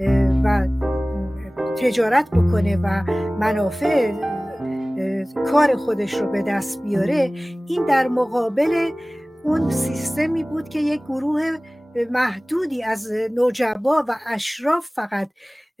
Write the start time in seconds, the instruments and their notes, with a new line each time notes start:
0.06 fingered electric bass C2, grand piano C3
0.81 grand piano D#4 G4 C5
1.57 grand piano D#4 G4 C5
2.32 fingered electric bass F2, grand piano F3
3.07 grand piano D#4 F4 A4
3.45 grand piano D#5
3.84 grand piano D#4 F4 A4 F5
4.22 grand piano G5
4.59 grand piano C3
5.36 grand piano C4 E4 A#4
6.12 grand piano C4 E4 A#4
6.94 grand piano F3
7.76 grand piano F4 G4 A4
8.65 grand piano F4 G4 A4
9.47 grand piano C2
9.52 grand piano G2
9.56 grand piano E3
9.61 grand piano A#3
9.67 grand piano G4
9.72 grand piano C5